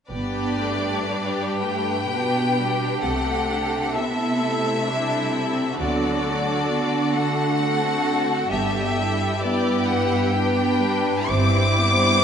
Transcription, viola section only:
0.11 0.55 B3 soft
0.11 2.05 D4 soft
0.59 1.09 A3 soft
1.10 1.61 G3 soft
1.61 2.09 A3 soft
2.10 2.55 B3 soft
2.10 3.02 D4 soft
2.57 3.03 G3 soft
3.04 3.97 A3 soft
3.04 3.51 C4 soft
3.50 3.97 D4 soft
3.97 4.42 B3 soft
3.97 4.88 E4 soft
4.43 4.88 A3 soft
4.88 5.79 G3 soft
4.88 5.34 D4 soft
5.34 5.79 C4 soft
5.79 6.70 F#3 soft
5.79 6.24 B3 soft
6.24 6.69 A3 soft
6.70 7.14 B3 soft
6.70 7.61 D4 soft
7.16 8.51 A3 soft
7.61 8.51 C4 soft
8.51 9.40 G3 soft
8.51 8.96 B3 soft
8.96 10.33 E4 soft
9.42 10.32 B3 soft
10.33 10.80 B3 soft
10.33 11.29 D4 soft
10.80 11.28 G3 soft
11.29 12.24 G3 soft
11.29 11.74 C4 soft
11.74 12.20 B3 soft
12.19 12.24 A3 soft

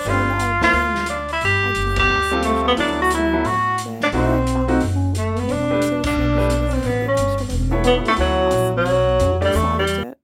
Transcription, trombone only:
2.45 2.64 A3 medium
2.68 2.73 B3 medium
2.80 2.99 D4 medium
3.01 3.11 F#4 medium
3.14 3.48 E4 medium
3.47 3.79 F#4 medium
4.03 4.08 D4 medium
4.15 4.86 C4 medium
5.16 5.39 A3 medium
5.38 5.52 B3 medium
5.50 6.04 D4 medium
6.05 6.72 D4 medium
6.70 6.86 C4 medium
6.84 7.04 B3 medium
7.05 7.36 C#4 medium
7.84 7.94 B3 medium
8.05 8.11 A3 medium
8.18 8.70 F#3 medium
8.75 9.38 F#3 medium
9.41 9.55 G3 medium
9.53 9.75 A3 medium
9.77 10.03 G3 medium

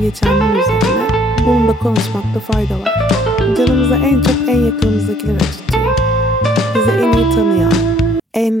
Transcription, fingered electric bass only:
0.23 0.46 D2 medium
0.66 0.89 A1 medium
1.09 1.32 A1 medium
1.38 1.72 D2 medium
1.81 2.15 A2 medium
2.24 2.36 A2 medium
2.52 2.75 C2 medium
2.95 3.29 A1 medium
3.38 3.50 A1 medium
3.67 4.02 D2 medium
4.11 4.34 D2 medium
4.40 muted fingered electric bass stroke soft
4.53 4.65 D2 medium
4.82 5.05 G2 loud
5.25 5.49 D2 medium
5.69 5.91 B1 medium
5.97 6.32 A1 medium
6.41 6.75 A2 medium
6.84 6.96 A2 medium
7.13 7.36 C2 medium
7.57 7.90 A1 medium
7.99 8.11 A1 medium

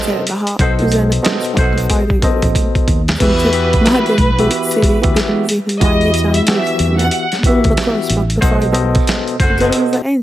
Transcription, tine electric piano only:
0.00 0.23 B2 loud
0.00 0.24 B3 medium
0.00 0.24 A4 medium
0.00 0.24 C5 medium
0.00 0.24 D#5 loud
0.61 1.21 B2 medium
0.61 1.22 B3 medium
0.61 1.22 A4 medium
0.61 1.22 C5 medium
0.61 1.23 D#5 loud
1.22 2.01 B2 medium
1.22 2.01 B3 medium
1.22 2.01 A4 medium
1.22 2.02 C5 medium
1.22 2.02 D#5 loud
2.22 3.00 B2 loud
2.22 3.00 B3 medium
2.22 3.00 A4 medium
2.22 3.00 C5 medium
2.22 3.01 D#5 loud
3.20 3.51 E3 loud
3.20 3.51 B3 medium
3.20 3.51 F#4 medium
3.20 3.51 G4 medium
3.20 3.52 E5 loud
3.52 4.14 E3 medium
3.52 4.14 B3 medium
3.52 4.14 F#4 medium
3.52 4.14 G4 medium
3.52 4.15 E5 loud
4.38 4.97 E3 medium
4.38 4.97 B3 medium
4.38 4.97 F#4 medium
4.38 4.98 G4 medium
4.38 4.98 E5 loud
5.02 5.45 E3 loud
5.02 5.45 B3 loud
5.02 5.45 F#4 medium
5.02 5.45 G4 medium
5.02 5.46 E5 loud
5.80 6.42 E3 medium
5.80 6.42 B3 medium
5.80 6.43 E4 loud
5.80 6.42 F#4 medium
5.80 6.43 G4 medium
6.48 7.24 E3 loud
6.48 7.25 B3 medium
6.48 7.25 F#4 medium
6.48 7.25 G4 medium
6.48 7.25 E5 loud
7.45 8.22 E3 loud
7.45 8.22 B3 medium
7.45 8.22 F#4 medium
7.45 8.23 G4 medium
7.45 8.23 E5 loud
8.43 8.71 B2 medium
8.43 8.71 B3 medium
8.43 8.71 A4 medium
8.43 8.72 C5 medium
8.43 8.72 D#5 loud
8.72 9.34 B2 loud
8.72 9.35 B3 medium
8.72 9.35 A4 medium
8.72 9.35 C5 medium
8.72 9.35 D#5 loud
9.60 10.02 B2 loud
9.60 10.02 B3 medium
9.60 10.02 A4 medium
9.60 10.02 C5 medium
9.60 10.02 D#5 loud

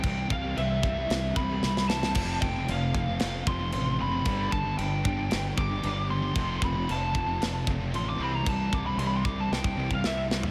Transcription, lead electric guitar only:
0.00 0.27 G5 loud
0.32 0.57 F5 medium
0.58 1.33 E5 medium
1.37 1.85 B5 loud
1.89 2.38 A5 loud
2.42 2.67 G5 medium
2.71 3.45 F5 medium
3.48 3.96 C6 loud
4.02 4.50 B5 loud
4.52 4.77 A5 loud
4.78 5.53 G5 loud
5.59 6.07 D6 loud
6.11 6.59 C6 loud
6.65 6.89 B5 loud
6.91 7.65 A5 loud
7.96 8.08 C6 loud
8.09 8.21 D6 loud
8.23 8.35 B5 loud
8.35 8.47 A#5 medium
8.49 8.73 A5 medium
8.74 8.86 D6 loud
8.86 8.99 B5 loud
8.99 9.07 C6 loud
9.07 9.16 B5 loud
9.17 9.25 C6 loud
9.25 9.38 D6 loud
9.40 9.52 A5 medium
9.53 9.89 G5 loud
9.95 10.06 F5 medium
10.07 10.22 E5 loud

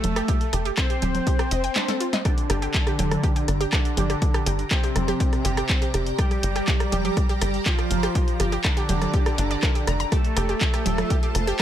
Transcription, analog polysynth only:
0.00 0.68 A3 medium
0.00 0.68 A4 loud
0.78 2.15 C4 medium
0.78 2.15 C5 loud
2.25 3.63 D3 medium
2.25 3.63 D4 loud
3.73 4.61 D3 medium
3.73 4.61 D4 loud
4.71 6.09 C3 medium
4.71 6.09 C4 loud
6.19 7.56 G3 medium
6.19 7.56 G4 loud
7.66 8.55 F3 medium
7.66 8.55 F4 loud
8.64 10.02 D3 medium
8.64 10.02 D4 loud
10.12 11.50 A3 medium
10.12 11.50 A4 loud

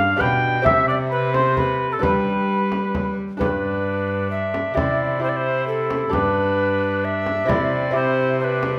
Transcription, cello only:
0.00 0.19 G2 medium
0.20 0.67 B2 medium
0.66 2.02 C3 medium
2.03 3.18 G3 medium
3.41 4.73 G2 medium
4.77 6.11 C3 medium
6.13 7.47 G2 medium
7.49 8.79 C3 medium

